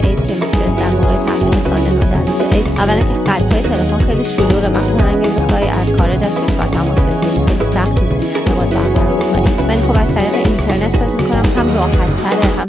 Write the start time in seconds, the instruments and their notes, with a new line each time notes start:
Already playing: picked electric bass G#1, tine electric piano E3 B3 C#4 G#4 D#5, string machine C#4 C#5 G#5 C#6
0.03 synth arpeggio sound B3, clean electric guitar C#4 E4 G#4 A#4, kick, closed hi-hat, cabasa
0.17 picked electric bass B1, synth arpeggio sound C#4, closed hi-hat, low conga
0.27 synth arpeggio sound E4, open hi-hat, cabasa
0.41 clean electric guitar C#4 E4 G#4 A#4, synth arpeggio sound G#4, cross-stick, cabasa
0.53 tine electric piano F#3 B3 C#4 E4 G#4, synth arpeggio sound B3, kick, snare, closed hi-hat, cabasa
0.67 picked electric bass G#1, synth arpeggio sound C#4, closed hi-hat, high conga
0.77 picked electric bass F#1, clean electric guitar C#4 E4 F#4 B4, synth arpeggio sound E4, string machine F#4, open hi-hat, cabasa
0.91 synth arpeggio sound F#4, closed hi-hat, cabasa
1.02 picked electric bass F#1, tine electric piano F#3 B3 C#4 E4 G#4, synth arpeggio sound B3, kick, closed hi-hat, cabasa
1.16 synth arpeggio sound C#4, closed hi-hat
1.27 synth arpeggio sound E4, cross-stick, open hi-hat, high conga, cabasa
1.41 picked electric bass F#1, synth arpeggio sound F#4, closed hi-hat, cabasa
1.52 synth arpeggio sound B3, kick, snare, closed hi-hat, cabasa
1.65 picked electric bass C#2, clean electric guitar C#4 E4 F#4 B4, synth arpeggio sound C#4, closed hi-hat
1.77 synth arpeggio sound E4, open hi-hat, cabasa
1.90 synth arpeggio sound F#4, closed hi-hat, cabasa
2.01 synth arpeggio sound B3, clean electric guitar C#4 E4 F#4 C#5, kick, closed hi-hat, high conga, cabasa
2.15 picked electric bass E1, synth arpeggio sound C#4, closed hi-hat, low conga
2.25 tine electric piano F#3 B3 C#4 E4 G#4, synth arpeggio sound E4, open hi-hat, high conga, cabasa
2.40 clean electric guitar C#4 E4 F#4 B4, synth arpeggio sound F#4, cabasa
2.51 synth arpeggio sound B3, kick, snare, closed hi-hat, cabasa
2.65 picked electric bass C#2, synth arpeggio sound C#4, cross-stick, closed hi-hat
2.76 picked electric bass F#1, synth arpeggio sound E4, cross-stick, open hi-hat, cabasa
2.90 synth arpeggio sound F#4, closed hi-hat, cabasa
3.00 picked electric bass G#1, tine electric piano F#3 B3 D#4 G#4, synth arpeggio sound B3, clean electric guitar D#4 F#4 G#4 B4, string machine G#4 D#5 F#5 G#5, kick, closed hi-hat, cabasa
3.15 synth arpeggio sound D#4, closed hi-hat
3.25 synth arpeggio sound F#4, cross-stick, open hi-hat, high conga, low conga, cabasa
3.40 picked electric bass G#1, synth arpeggio sound G#4, closed hi-hat, cabasa
3.51 synth arpeggio sound B3, kick, snare, closed hi-hat, cabasa
3.64 picked electric bass D#2, synth arpeggio sound D#4, clean electric guitar D#4 F#4 G#4 B4, closed hi-hat
3.75 synth arpeggio sound F#4, open hi-hat, high conga, cabasa
3.89 synth arpeggio sound G#4, closed hi-hat, cabasa
4.00 synth arpeggio sound B3, clean electric guitar D#4 F#4 G#4 B4, kick, closed hi-hat, cabasa
4.13 synth arpeggio sound D#4, closed hi-hat, low conga
4.24 synth arpeggio sound F#4, open hi-hat, cabasa
4.38 picked electric bass G#1, tine electric piano F#3 B3 D#4 G#4, clean electric guitar D#4 F#4 G#4 B4, synth arpeggio sound G#4, cross-stick, cabasa
4.49 synth arpeggio sound B3, kick, snare, closed hi-hat, cabasa
4.63 synth arpeggio sound D#4, closed hi-hat, high conga
4.74 tine electric piano F#3 A#3 B3 D#4 B4, synth arpeggio sound F#4, open hi-hat, cabasa
4.88 synth arpeggio sound G#4, closed hi-hat, cabasa
4.98 picked electric bass C#2, tine electric piano E3 B3 C#4 G#4 D#5, synth arpeggio sound B3, clean electric guitar C#4 E4 G#4 B4, string machine C#4 C#5 C#6, kick, closed hi-hat, cabasa
5.13 synth arpeggio sound C#4, closed hi-hat
5.24 synth arpeggio sound E4, cross-stick, open hi-hat, high conga, cabasa
5.38 picked electric bass C#2, synth arpeggio sound G#4, closed hi-hat, cabasa
5.49 synth arpeggio sound B3, kick, snare, closed hi-hat, cabasa
5.62 picked electric bass G#1, synth arpeggio sound C#4, clean electric guitar C#4 E4 G#4 B4, closed hi-hat
5.74 synth arpeggio sound E4, open hi-hat, cabasa
5.87 synth arpeggio sound G#4, closed hi-hat, cabasa
5.98 synth arpeggio sound B3, clean electric guitar C#4 E4 G#4 B4, kick, closed hi-hat, high conga, cabasa
6.12 picked electric bass B1, synth arpeggio sound C#4, closed hi-hat, low conga
6.22 tine electric piano E3 B3 C#4 G#4 D#5, synth arpeggio sound E4, open hi-hat, high conga, cabasa
6.36 clean electric guitar C#4 E4 G#4 B4, synth arpeggio sound G#4, cabasa
6.48 synth arpeggio sound B3, kick, snare, closed hi-hat, cabasa
6.62 picked electric bass G#1, synth arpeggio sound C#4, cross-stick, closed hi-hat
6.73 picked electric bass C#2, synth arpeggio sound E4, cross-stick, open hi-hat, cabasa
6.87 synth arpeggio sound G#4, closed hi-hat, cabasa
6.96 picked electric bass C#2, tine electric piano E3 B3 C#4 G#4 D#5, synth arpeggio sound B3, clean electric guitar C#4 E4 G#4 B4, kick, closed hi-hat, cabasa
7.11 synth arpeggio sound C#4, closed hi-hat
7.22 synth arpeggio sound E4, cross-stick, open hi-hat, high conga, cabasa
7.36 picked electric bass C#2, synth arpeggio sound G#4, closed hi-hat, cabasa
7.47 synth arpeggio sound B3, kick, snare, closed hi-hat, cabasa
7.60 picked electric bass G#1, clean electric guitar C#4 E4 G#4 B4, synth arpeggio sound C#4, closed hi-hat
7.72 synth arpeggio sound E4, open hi-hat, high conga, cabasa
7.85 synth arpeggio sound G#4, closed hi-hat, cabasa
7.96 synth arpeggio sound B3, clean electric guitar C#4 E4 G#4 B4, kick, closed hi-hat, cabasa
8.10 picked electric bass B1, synth arpeggio sound C#4, closed hi-hat, low conga
8.21 synth arpeggio sound E4, open hi-hat, cabasa
8.35 clean electric guitar C#4 E4 G#4 A#4, synth arpeggio sound G#4, cross-stick, cabasa
8.46 tine electric piano F#3 B3 C#4 E4 G#4, synth arpeggio sound B3, kick, snare, closed hi-hat, cabasa
8.60 picked electric bass G#1, synth arpeggio sound C#4, closed hi-hat, high conga
8.71 picked electric bass F#1, clean electric guitar C#4 E4 F#4 B4, synth arpeggio sound E4, string machine F#4 B5, open hi-hat, cabasa
8.85 synth arpeggio sound F#4, closed hi-hat, cabasa
8.94 picked electric bass F#1, tine electric piano F#3 B3 C#4 E4 G#4, synth arpeggio sound B3, kick, closed hi-hat, cabasa
9.10 synth arpeggio sound C#4, closed hi-hat
9.20 synth arpeggio sound E4, cross-stick, open hi-hat, high conga, cabasa
9.34 picked electric bass F#1, synth arpeggio sound F#4, closed hi-hat, cabasa
9.45 synth arpeggio sound B3, kick, snare, closed hi-hat, cabasa
9.58 picked electric bass C#2, synth arpeggio sound C#4, clean electric guitar C#4 E4 F#4 B4, closed hi-hat
9.70 synth arpeggio sound E4, open hi-hat, cabasa
9.83 synth arpeggio sound F#4, closed hi-hat, cabasa
9.95 synth arpeggio sound B3, clean electric guitar C#4 E4 F#4 B4, kick, closed hi-hat, high conga, cabasa
10.09 picked electric bass E1, synth arpeggio sound C#4, closed hi-hat, low conga
10.18 tine electric piano F#3 B3 C#4 E4 G#4, synth arpeggio sound E4, open hi-hat, high conga, cabasa
10.33 clean electric guitar C#4 E4 F#4 B4, synth arpeggio sound F#4, cabasa
10.44 synth arpeggio sound B3, kick, snare, closed hi-hat, cabasa
10.58 picked electric bass C#2, synth arpeggio sound C#4, cross-stick, closed hi-hat
10.69 picked electric bass F#1, synth arpeggio sound E4, cross-stick, open hi-hat, cabasa
10.83 synth arpeggio sound F#4, closed hi-hat, cabasa
10.93 picked electric bass G#1, tine electric piano F#3 B3 D#4 G#4, synth arpeggio sound B3, clean electric guitar D#4 F#4 G#4 B4, string machine G#4 D#5 F#5, kick, closed hi-hat, noise sweep, cabasa
11.08 synth arpeggio sound D#4, closed hi-hat
11.19 synth arpeggio sound F#4, cross-stick, open hi-hat, high conga, low conga, cabasa
11.33 picked electric bass G#1, synth arpeggio sound G#4, closed hi-hat, cabasa
11.44 synth arpeggio sound B3, kick, snare, closed hi-hat, cabasa
11.57 picked electric bass D#2, synth arpeggio sound D#4, clean electric guitar D#4 F#4 G#4 B4, closed hi-hat
11.68 synth arpeggio sound F#4, open hi-hat, high conga, cabasa
11.82 synth arpeggio sound G#4, closed hi-hat, cabasa
11.93 synth arpeggio sound B3, clean electric guitar D#4 F#4 G#4 B4, kick, closed hi-hat, cabasa
12.07 picked electric bass F#1, synth arpeggio sound D#4, closed hi-hat, low conga
12.18 synth arpeggio sound F#4, open hi-hat, cabasa
12.31 tine electric piano F#3 B3 D#4 G#4, clean electric guitar D#4 F#4 G#4 B4, synth arpeggio sound F#4, cross-stick, closed hi-hat, cabasa
12.43 synth arpeggio sound D#4, kick, snare, clap, closed hi-hat, cabasa
12.57 synth arpeggio sound F#4, closed hi-hat, high conga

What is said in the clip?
عید که میشه در موقع تحویل سال نو در روز عید اولا که خطای تلفن خیلی شلوغه. مخصوصا اگه بخوای از خارج از کشور تماس بگیری خیلی سخت می‌تونی ارتباط برقرار بکنی. ولی خب از طریق اینترنت فکر می‌کنم هم راحت تره هم